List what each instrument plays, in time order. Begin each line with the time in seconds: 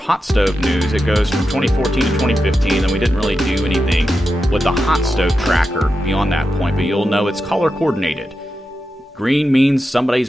0.30 detuned saw bass G1, analog synth pad G3 D4 A4 A#4, synth arpeggio sound G4, ambient pad G4, kick, closed hi-hat
0.47 snare, closed hi-hat, tambourine
0.54 ambient pad D5
0.64 detuned saw bass D2, synth arpeggio sound G4, snare, closed hi-hat
0.73 snare
0.81 synth arpeggio sound A4, closed hi-hat, tambourine
0.99 closed hi-hat
1.16 detuned saw bass G1, synth arpeggio sound A4, kick, closed hi-hat, tambourine
1.25 snare
1.33 detuned saw bass G2, synth arpeggio sound G4, snare, closed hi-hat
1.42 kick, tambourine
1.50 open hi-hat, tambourine
1.67 detuned saw bass G1, synth arpeggio sound G4, kick, closed hi-hat
1.85 synth arpeggio sound A4, snare, closed hi-hat, tambourine
2.02 detuned saw bass D2, snare, closed hi-hat
2.11 snare
2.19 synth arpeggio sound A4, closed hi-hat, tambourine
2.36 synth arpeggio sound G4, closed hi-hat
2.54 detuned saw bass A1, kick, closed hi-hat, tambourine
2.62 snare
2.71 synth arpeggio sound G4, snare, closed hi-hat
2.80 kick, tambourine
2.88 synth arpeggio sound A4, open hi-hat, tambourine
3.05 detuned saw bass F1, analog synth pad C4 F4, ambient pad F4, kick, closed hi-hat
3.22 synth arpeggio sound A4, ambient pad C5 G5, snare, closed hi-hat, tambourine
3.27 ambient pad A5
3.40 detuned saw bass C2, synth arpeggio sound G4, snare, closed hi-hat
3.49 snare
3.57 closed hi-hat, tambourine
3.74 synth arpeggio sound G4, closed hi-hat
3.92 detuned saw bass F1, synth arpeggio sound A4, kick, closed hi-hat, tambourine
4.00 snare
4.09 detuned saw bass F2, snare, closed hi-hat
4.18 kick, tambourine
4.26 synth arpeggio sound A4, open hi-hat, tambourine
4.43 detuned saw bass F1, synth arpeggio sound G4, kick, closed hi-hat
4.61 snare, closed hi-hat, tambourine
4.78 wobble bass A1, synth arpeggio sound G4, snare, closed hi-hat
4.87 snare
4.95 synth arpeggio sound A4, closed hi-hat, tambourine
5.12 closed hi-hat
5.30 synth arpeggio sound G4, kick, closed hi-hat, tambourine
5.38 snare
5.47 synth arpeggio sound D#5, snare, closed hi-hat
5.55 kick, tambourine
5.64 open hi-hat, tambourine
5.81 detuned saw bass G1, analog synth pad G3 D4 A4 A#4, synth arpeggio sound G4, ambient pad G4, kick
5.87 ambient pad D5
5.92 ambient pad A5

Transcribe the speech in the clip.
hot stove news, it goes from 2014 to 2015, and we didn't really do anything with the hot stove tracker beyond that point, but you'll know it's color coordinated. Green means somebody's